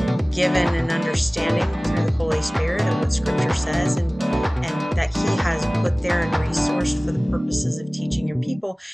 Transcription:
Already playing: tine electric piano D3 F#3 A3 B3 D4, clean electric guitar D4 A4 D5
0.08 fm bass B2, closed hi-hat, tambourine
0.19 kick, closed hi-hat, tambourine
0.31 closed hi-hat, tambourine
0.42 tine electric piano D3 F#3 A3 B3 D4, clean electric guitar D4 A4 B4, open hi-hat
0.54 fm bass B1, tine electric piano D3 F#3 A3 B3 D4, closed hi-hat, tambourine
0.66 kick, clap, closed hi-hat, tambourine
0.79 fm bass B2, closed hi-hat, tambourine
0.90 tine electric piano D3 F#3 A3 B3 D4, clean electric guitar D4 A4 B4, open hi-hat
1.02 closed hi-hat, tambourine
1.14 fm bass A1, kick, closed hi-hat
1.26 closed hi-hat, tambourine
1.37 tine electric piano E3 G3 A3 B3 D4, clean electric guitar D4 G4 B4, open hi-hat
1.49 fm bass A2, tine electric piano E3 G3 A3 B3 D4, cross-stick, closed hi-hat, tambourine
1.61 fm bass A1, kick, clap, closed hi-hat
1.73 clean electric guitar D4 G4 D5, closed hi-hat, tambourine
1.84 fm bass A1, cross-stick, open hi-hat
1.97 fm bass A2, closed hi-hat, tambourine
2.08 kick, closed hi-hat, tambourine
2.19 fm bass A1, closed hi-hat, tambourine
2.31 clean electric guitar D4 G4 B4, kick, clap, open hi-hat
2.44 closed hi-hat, tambourine
2.55 clean electric guitar D5, kick, clap, closed hi-hat, tambourine
2.67 tine electric piano E3 G3 A3 B3 D4, closed hi-hat, tambourine
2.79 fm bass A2, tine electric piano D3 F#3 A3 B3 D4, clean electric guitar D4 G4 C#5 F#5, open hi-hat
2.91 cross-stick, closed hi-hat, tambourine
3.03 fm bass B1, kick, closed hi-hat
3.14 closed hi-hat, tambourine
3.26 tine electric piano D3 F#3 A3 B3 D4, clean electric guitar D4 A4 B4, open hi-hat
3.38 fm bass B2, tine electric piano D3 F#3 A3 B3 D4, cross-stick, closed hi-hat, tambourine
3.50 fm bass B1, kick, clap, closed hi-hat, tambourine
3.62 clean electric guitar D4 A4 D5, closed hi-hat, tambourine
3.73 fm bass B1, open hi-hat
3.86 fm bass B2, closed hi-hat, tambourine
3.97 kick, closed hi-hat, tambourine
4.09 closed hi-hat, tambourine
4.20 tine electric piano D3 F#3 A3 B3 D4, clean electric guitar D4 A4 B4, open hi-hat
4.32 fm bass B1, tine electric piano D3 F#3 A3 B3 D4, closed hi-hat, tambourine
4.44 kick, clap, closed hi-hat, tambourine
4.56 fm bass B2, closed hi-hat, tambourine
4.67 tine electric piano D3 F#3 A3 B3 D4, clean electric guitar D4 A4 B4, open hi-hat
4.80 closed hi-hat, tambourine
4.91 fm bass A1, kick, closed hi-hat, tambourine
5.04 closed hi-hat, tambourine
5.15 tine electric piano E3 G3 A3 B3 D4, clean electric guitar D4 G4 B4, open hi-hat
5.27 fm bass A2, tine electric piano E3 G3 A3 B3 D4, cross-stick, closed hi-hat, tambourine
5.38 fm bass A1, kick, clap, closed hi-hat, tambourine
5.51 clean electric guitar D4 G4 B4, closed hi-hat, tambourine
5.62 fm bass A1, cross-stick, open hi-hat
5.74 fm bass A2, closed hi-hat, tambourine
5.85 kick, closed hi-hat, tambourine
5.98 fm bass A1, closed hi-hat, tambourine
6.09 clean electric guitar D4 G4 B4, kick, clap, open hi-hat
6.22 fm bass A2, closed hi-hat, tambourine
6.33 fm bass A2, kick, clap, closed hi-hat, tambourine
6.45 tine electric piano E3 G3 A3 B3 D4, closed hi-hat, tambourine
6.56 fm bass A1, tine electric piano D3 F#3 A3 B3 D4, clean electric guitar D4 G4 B4, open hi-hat
6.69 cross-stick, closed hi-hat, tambourine
6.80 fm bass B1, crash
7.04 tine electric piano D3 F#3 A3 B3 D4
7.15 fm bass B2, tine electric piano D3 F#3 A3 B3 D4, clean electric guitar D4 A4 B4
7.28 fm bass B1
7.51 fm bass B1, clean electric guitar D4 A4 D5, horn section A4
7.64 fm bass B2
7.98 tine electric piano D3 F#3 A3 B3 D4, clean electric guitar D4 A4 B4
8.11 fm bass B1, tine electric piano D3 F#3 A3 B3 D4
8.22 clean electric guitar D4 A4 B4
8.35 fm bass B2
8.46 tine electric piano D3 F#3 A3 B3 D4

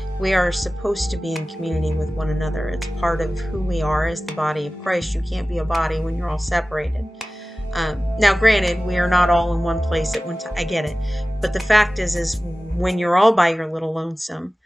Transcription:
Already playing: sub bass G1, ambient pad G3 F4 A4 A#4 C5 E5 G5
0.62 kick
0.99 sub bass A#1
1.36 finger snap
1.72 sub bass D2
2.09 sub bass G1, kick
2.82 finger snap
3.55 sub bass G1, kick
3.92 sub bass A#1
4.28 finger snap
5.01 sub bass A1, ambient pad A3, kick
5.75 finger snap
5.84 ambient pad C5
5.90 ambient pad E5
6.48 kick
6.84 sub bass C2
7.21 finger snap
7.57 sub bass E1
7.94 sub bass A1, kick
8.67 finger snap
9.40 sub bass A1, kick
9.77 sub bass D2
9.96 sub bass G1
10.14 finger snap
10.50 sub bass E1
10.87 sub bass G1, ambient pad G3, kick, cabasa
11.07 ambient pad F4
11.42 cabasa
11.60 finger snap, cabasa
11.79 cabasa
11.87 ambient pad A#4
12.16 cabasa
12.33 kick, cabasa
12.70 sub bass A#1
12.89 cabasa

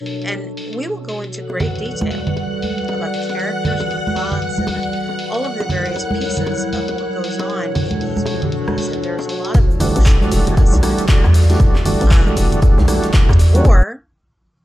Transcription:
Already playing: ambient pad B2 D4 F#4 A4 C#5
0.06 open hi-hat
0.22 closed hi-hat
0.32 closed hi-hat
0.57 open hi-hat
0.73 closed hi-hat
0.83 closed hi-hat
1.09 open hi-hat
1.24 closed hi-hat
1.34 ambient pad E3 G3 B4 D5, string machine F#5 F#6, closed hi-hat
1.50 high bongo
1.60 open hi-hat, low conga
1.75 closed hi-hat
1.86 closed hi-hat
2.01 high bongo, high conga
2.11 open hi-hat
2.27 closed hi-hat, low conga
2.36 closed hi-hat, high bongo
2.62 open hi-hat, high conga
2.78 closed hi-hat
2.88 closed hi-hat, high bongo
3.14 open hi-hat
3.29 closed hi-hat, high bongo
3.39 closed hi-hat
3.65 open hi-hat, low conga
3.80 closed hi-hat, high bongo
3.91 closed hi-hat
4.07 high conga
4.16 open hi-hat, high bongo
4.32 closed hi-hat, low conga
4.42 closed hi-hat
4.58 high conga
4.67 open hi-hat, high bongo, high conga
4.83 closed hi-hat
4.93 closed hi-hat
5.09 high bongo
5.19 open hi-hat
5.34 closed hi-hat
5.44 ambient pad F#3 E4 A#4 C#5, closed hi-hat
5.60 high bongo
5.69 open hi-hat, low conga
5.86 closed hi-hat
5.96 closed hi-hat, high bongo
6.11 high conga
6.21 open hi-hat
6.37 closed hi-hat, low conga
6.46 closed hi-hat, high bongo
6.73 open hi-hat, high conga
6.88 closed hi-hat, high bongo
6.98 closed hi-hat
7.24 open hi-hat
7.39 closed hi-hat, high bongo
7.50 ambient pad B2 D4 F#4 A4, closed hi-hat
7.75 open hi-hat, high bongo, low conga
7.91 closed hi-hat, high conga
8.01 closed hi-hat
8.17 high conga
8.26 open hi-hat, high bongo
8.42 closed hi-hat, low conga
8.52 closed hi-hat
8.68 cross-stick, high bongo, high conga
8.78 open hi-hat, high conga
8.93 closed hi-hat
9.04 closed hi-hat
9.19 high bongo
9.29 open hi-hat
9.45 closed hi-hat
9.54 fm bass E1, ambient pad G3 F#4 A4 D5, kick, closed hi-hat, tambourine, high bongo, shaker
9.71 shaker
9.80 tonewheel organ E3 G3 A3 D4 F#4, open hi-hat, tambourine, high bongo, low conga, shaker
9.96 fm bass A1, closed hi-hat, shaker
10.06 kick, snare, clap, closed hi-hat, tambourine, shaker
10.21 tonewheel organ E3 G3 A3 D4 F#4, snare, high bongo, high conga, shaker
10.32 fm bass E1, snare, open hi-hat, tambourine, shaker
10.47 closed hi-hat, high bongo, low conga, shaker
10.57 tonewheel organ E3 G3 A3 D4 F#4, kick, closed hi-hat, tambourine, shaker
10.73 fm bass B1, snare, shaker
10.82 tonewheel organ E3 G3 A3 D4 F#4, cross-stick, open hi-hat, tambourine, high bongo, high conga, shaker
10.98 closed hi-hat, shaker
11.08 tonewheel organ E3 G3 A3 D4 F#4, kick, snare, clap, closed hi-hat, tambourine, high bongo, shaker
11.24 fm bass E2, cross-stick, shaker
11.34 snare, open hi-hat, tambourine, shaker
11.42 snare, tambourine
11.49 tonewheel organ E3 G3 A3 D4 F#4, snare, closed hi-hat, tambourine, high bongo, shaker
11.55 snare, tambourine
11.60 fm bass E1, kick, closed hi-hat, tambourine, shaker
11.75 clap, high bongo, shaker
11.85 tonewheel organ E3 G3 A3 D4 F#4, open hi-hat, tambourine, low conga, shaker
12.01 fm bass A1, closed hi-hat, shaker
12.11 kick, snare, clap, closed hi-hat, tambourine, high bongo, shaker
12.26 tonewheel organ E3 G3 A3 D4 F#4, high conga, shaker
12.36 fm bass E1, open hi-hat, tambourine, high bongo, shaker
12.52 closed hi-hat, low conga, shaker
12.62 tonewheel organ E3 G3 A3 D4 F#4, kick, closed hi-hat, tambourine, shaker
12.78 fm bass B1, snare, high bongo, high conga, shaker
12.88 tonewheel organ E3 G3 A3 D4 F#4, cross-stick, open hi-hat, tambourine, high conga, shaker
13.03 snare, closed hi-hat, high bongo, shaker
13.13 tonewheel organ E3 G3 A3 D4 F#4, kick, snare, clap, closed hi-hat, tambourine, shaker
13.29 fm bass E2, kick, cross-stick, shaker
13.39 snare, open hi-hat, tambourine, high bongo, shaker
13.55 tonewheel organ E3 G3 A#3 C#4 F#4, closed hi-hat, shaker
13.65 fm bass F#1, ambient pad G3 E4 A#4 C#5, kick, closed hi-hat, tambourine, high bongo, shaker

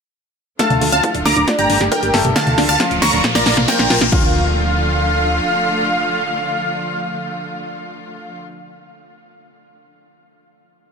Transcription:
0.59 string section D3 F3 A3 F4, grand piano A3 A4, synth pluck D4, supersaw synth F5 A5, digital synth lead A5, kick, snare, closed hi-hat, riser
0.70 fm bass D2, synth pluck D4, closed hi-hat, mid tom
0.81 fm bass D2, synth pluck A3, open hi-hat
0.92 fm bass D2, synth pluck C#4, supersaw synth F5 A5, digital synth lead A5, closed hi-hat
1.03 synth pluck E4, kick, closed hi-hat
1.15 fm bass D1, synth pluck D4, closed hi-hat
1.25 fm bass D2, synth pluck D4, supersaw synth A#5 D6, digital synth lead D6, snare, open hi-hat
1.37 fm bass D1, synth pluck D4, closed hi-hat
1.48 string section A#3 G4, grand piano D4 D5, synth pluck F4, kick, snare, closed hi-hat
1.59 fm bass G1, synth pluck G3, supersaw synth G5 A#5, digital synth lead A#5, closed hi-hat
1.70 fm bass G1, synth pluck D4, open hi-hat
1.81 fm bass G1, synth pluck G4, snare, closed hi-hat
1.92 synth pluck A4, supersaw synth A#4 G5, digital synth lead G5, kick, closed hi-hat
2.03 fm bass G1, synth pluck G4, closed hi-hat
2.14 fm bass G1, grand piano A3 A4, synth pluck G4, snare, open hi-hat
2.25 fm bass G1, synth pluck G4, closed hi-hat, mid tom
2.36 synth pluck D3, string section F3 A3 F4, supersaw synth F5 A5, digital synth lead A5, kick, snare, closed hi-hat
2.47 fm bass D2, synth pluck A4, closed hi-hat, mid tom
2.58 fm bass D2, synth pluck D4, snare, open hi-hat
2.69 fm bass D2, synth pluck D5, supersaw synth F5 A5, digital synth lead A5, closed hi-hat
2.80 grand piano F3 F4, synth pluck C#4, kick, snare, closed hi-hat
2.91 fm bass D1, synth pluck F4, closed hi-hat
3.02 fm bass D2, synth pluck D4, supersaw synth A#5 C#6, digital synth lead C#6, snare, open hi-hat
3.13 fm bass D1, synth pluck D4, closed hi-hat
3.24 synth pluck A#2, string section A#3, kick, snare, closed hi-hat
3.35 fm bass A#1, synth pluck A#4, supersaw synth D5 A#5, digital synth lead A#5, snare, closed hi-hat
3.46 fm bass A#1, synth pluck A#3, snare, open hi-hat
3.57 fm bass A#1, synth pluck A#3, snare, closed hi-hat, mid tom
3.68 synth pluck A#3, supersaw synth A#4 G5, digital synth lead G5, kick, snare, closed hi-hat
3.79 fm bass A#1, synth pluck D4, snare, closed hi-hat
3.90 fm bass A#1, synth pluck F4, snare, open hi-hat
4.01 fm bass A#1, synth pluck A#3, snare, closed hi-hat
4.12 fm bass D2, string section D3 F3 A3 F4, synth pluck D4, grand piano F4, digital synth lead F5, supersaw synth F5, kick, crash, impact

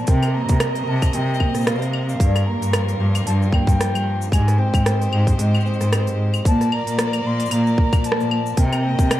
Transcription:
Already playing: twelve-string acoustic guitar A#2 F3 A#3
0.07 cello C3, twelve-string acoustic guitar C3 A#4, string quartet C4 A#4 D#5, flute G5, kick, open hi-hat, shaker
0.23 cross-stick, open hi-hat, claves, shaker
0.28 cross-stick
0.34 twelve-string acoustic guitar A#3, flute A#5, cross-stick
0.41 cross-stick
0.49 cello C3, kick, open hi-hat, shaker
0.60 twelve-string acoustic guitar G3, cross-stick, open hi-hat, claves, shaker
0.75 open hi-hat, shaker
0.87 cello C3, twelve-string acoustic guitar A#4, flute A5
1.02 kick, open hi-hat, claves, shaker
1.13 cello C3, twelve-string acoustic guitar C3, flute G5, open hi-hat, shaker
1.34 shaker
1.40 twelve-string acoustic guitar A#3, kick, claves
1.55 cello A#2, cross-stick, open hi-hat, shaker
1.58 shaker
1.61 shaker
1.64 twelve-string acoustic guitar G3, flute F5, cross-stick, open hi-hat, shaker
1.71 shaker
1.75 shaker
1.78 cello C3, open hi-hat, shaker
1.82 shaker
1.93 claves
2.07 flute F5, shaker
2.20 cello G2, twelve-string acoustic guitar G2 G4, string quartet G3 F4, kick, open hi-hat, shaker
2.36 cross-stick, open hi-hat, claves, shaker
2.46 twelve-string acoustic guitar A#3, flute A#5
2.60 cello G2, open hi-hat, shaker
2.73 twelve-string acoustic guitar F3, cross-stick, open hi-hat, claves, shaker
2.88 open hi-hat, shaker
2.99 cello G2, twelve-string acoustic guitar G4
3.15 open hi-hat, claves, shaker
3.25 cello G2, twelve-string acoustic guitar G2, flute A5, open hi-hat, shaker
3.42 shaker
3.52 twelve-string acoustic guitar A#3, flute G5, kick, claves
3.67 cello G2, kick, open hi-hat, shaker
3.79 twelve-string acoustic guitar F3, cross-stick, open hi-hat, shaker
3.93 cello G2, open hi-hat, claves, shaker
4.22 shaker
4.32 cello G#2, twelve-string acoustic guitar G#3 G4, string quartet G#3 G4 C5, flute G#5, kick, open hi-hat, claves, shaker
4.48 cross-stick, open hi-hat, shaker
4.58 twelve-string acoustic guitar C4, flute G5
4.73 cello G#2, kick, open hi-hat, claves, shaker
4.85 twelve-string acoustic guitar C4, cross-stick, open hi-hat, shaker
5.02 open hi-hat, shaker
5.11 cello G#2, twelve-string acoustic guitar G4, claves
5.27 kick, open hi-hat
5.39 cello G#2, twelve-string acoustic guitar G#3, open hi-hat, shaker
5.55 claves, shaker
5.60 shaker
5.65 twelve-string acoustic guitar C4, shaker
5.73 shaker
5.80 cello G#2, cross-stick, open hi-hat, shaker
5.93 cross-stick, open hi-hat, claves, shaker
6.07 cello G#2, open hi-hat, shaker
6.34 claves, shaker
6.44 cello A#2, twelve-string acoustic guitar A#2, string quartet A#3 A#4 D5, flute A5, kick, open hi-hat, shaker
6.61 cross-stick, open hi-hat, shaker
6.72 twelve-string acoustic guitar A#3, flute A#5, claves
6.86 cello A#2, open hi-hat, shaker
6.99 twelve-string acoustic guitar F3, cross-stick, open hi-hat, shaker
7.13 open hi-hat, claves, shaker
7.25 cello A#2, flute C6
7.40 open hi-hat
7.46 shaker
7.51 cello A#2, twelve-string acoustic guitar A#2, flute A#5, open hi-hat, claves, shaker
7.67 shaker
7.78 twelve-string acoustic guitar A#3, kick
7.92 cello A#2, kick, open hi-hat, claves, shaker
8.04 twelve-string acoustic guitar F3, flute A5, open hi-hat, shaker
8.12 cross-stick
8.19 cello A#2, open hi-hat, shaker
8.31 claves
8.46 shaker
8.56 cello C3, twelve-string acoustic guitar C3 A#4, string quartet C4 A#4 D#5, flute G5, kick, open hi-hat, shaker
8.73 cross-stick, open hi-hat, claves, shaker
8.84 twelve-string acoustic guitar A#3
8.98 cello C3, kick, open hi-hat, shaker
9.10 twelve-string acoustic guitar G3, cross-stick, open hi-hat, claves, shaker

